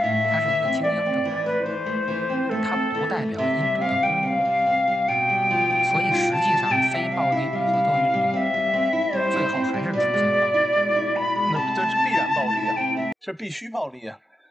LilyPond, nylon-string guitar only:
\new Staff \with { instrumentName = "Nylon-string guitar" } { \time 4/4 \key a \minor \tempo 4 = 74 a,16 a16 e16 c'16 a16 c'16 e16 a16 e16 a16 e16 c'16 a16 c'16 e16 a16 | c16 g16 c'16 g16 c'16 g16 c'16 g16 b,16 g16 f16 f'16 g16 f'16 f16 g16 | c16 g16 c'16 e'16 g16 e'16 c'16 g16 c'16 g16 c'16 e'16 g16 e'16 c'16 g16 | b,16 gis16 b16 e'16 gis16 e'16 b16 gis16 c16 a16 c'16 e'16 a16 e'16 c'16 a16 | }